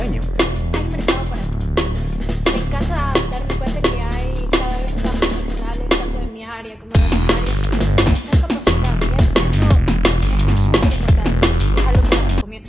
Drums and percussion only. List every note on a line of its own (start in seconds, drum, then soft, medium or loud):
0.05 closed hi-hat medium
0.22 closed hi-hat medium
0.39 snare loud
0.39 closed hi-hat medium
0.56 closed hi-hat medium
0.74 snare soft
0.74 closed hi-hat medium
0.91 closed hi-hat medium
0.99 snare medium
1.08 snare loud
1.08 closed hi-hat medium
1.26 closed hi-hat medium
1.34 snare soft
1.43 closed hi-hat medium
1.60 closed hi-hat medium
1.77 snare loud
1.77 closed hi-hat medium
1.95 snare soft
1.95 open hi-hat medium
2.12 closed hi-hat medium
2.20 snare soft
2.29 snare medium
2.29 closed hi-hat medium
2.46 snare soft
2.46 snare loud
2.46 open hi-hat medium
2.54 snare loud
2.54 closed hi-hat medium
2.72 snare soft
2.72 open hi-hat medium
2.81 snare loud
2.81 closed hi-hat medium
2.97 snare soft
2.97 open hi-hat medium
3.15 snare loud
3.15 closed hi-hat medium
3.33 closed hi-hat medium
3.50 snare soft
3.50 closed hi-hat medium
3.66 snare loud
3.66 closed hi-hat medium
3.84 snare loud
3.84 closed hi-hat medium
4.02 closed hi-hat medium
4.11 snare soft
4.19 closed hi-hat medium
4.36 closed hi-hat medium
4.53 snare loud
4.53 closed hi-hat medium
4.70 snare soft
4.70 open hi-hat medium
4.88 closed hi-hat medium
4.96 snare soft
5.04 snare loud
5.04 closed hi-hat medium
5.12 snare medium
5.12 closed hi-hat medium
5.22 snare loud
5.22 closed hi-hat medium
5.30 snare loud
5.30 closed hi-hat medium
5.39 closed hi-hat medium
5.48 snare soft
5.57 closed hi-hat medium
5.73 closed hi-hat medium
5.91 snare loud
5.91 closed hi-hat medium
6.00 closed hi-hat medium
6.94 kick loud
6.94 closed hi-hat medium
6.94 closed hi-hat loud
6.94 crash loud
7.12 snare soft
7.12 closed hi-hat medium
7.29 snare loud
7.29 closed hi-hat medium
7.29 closed hi-hat loud
7.46 snare soft
7.46 open hi-hat medium
7.63 closed hi-hat medium
7.72 snare soft
7.80 snare loud
7.80 closed hi-hat medium
7.98 snare soft
7.98 snare loud
7.98 closed hi-hat loud
7.98 open hi-hat medium
8.06 kick loud
8.06 snare loud
8.06 snare medium
8.06 closed hi-hat medium
8.15 open hi-hat medium
8.24 snare soft
8.24 open hi-hat medium
8.33 kick loud
8.33 snare loud
8.33 closed hi-hat loud
8.33 closed hi-hat medium
8.50 snare soft
8.50 closed hi-hat medium
8.50 open hi-hat medium
8.67 snare loud
8.67 closed hi-hat loud
8.67 closed hi-hat medium
8.84 closed hi-hat medium
8.84 open hi-hat medium
9.01 snare soft
9.01 closed hi-hat medium
9.19 kick loud
9.19 snare loud
9.19 closed hi-hat medium
9.36 snare loud
9.36 closed hi-hat medium
9.36 closed hi-hat loud
9.53 closed hi-hat medium
9.53 open hi-hat medium
9.62 snare soft
9.71 kick loud
9.71 closed hi-hat medium
9.88 snare soft
9.88 closed hi-hat medium
10.05 snare loud
10.05 closed hi-hat medium
10.22 snare soft
10.22 open hi-hat medium
10.39 closed hi-hat loud
10.39 closed hi-hat medium
10.48 snare soft
10.57 closed hi-hat medium
10.74 snare loud
10.74 closed hi-hat loud
10.74 closed hi-hat medium
10.83 kick loud
10.83 snare soft
10.83 snare medium
10.91 closed hi-hat medium
10.91 open hi-hat medium
11.00 snare soft
11.08 kick loud
11.08 closed hi-hat medium
11.26 snare soft
11.26 closed hi-hat medium
11.42 snare loud
11.42 closed hi-hat medium
11.60 closed hi-hat medium
11.60 open hi-hat medium
11.77 snare soft
11.77 closed hi-hat medium
11.95 kick loud
11.95 closed hi-hat medium
12.03 snare medium
12.12 snare loud
12.12 closed hi-hat medium
12.29 closed hi-hat medium
12.29 open hi-hat medium
12.38 snare soft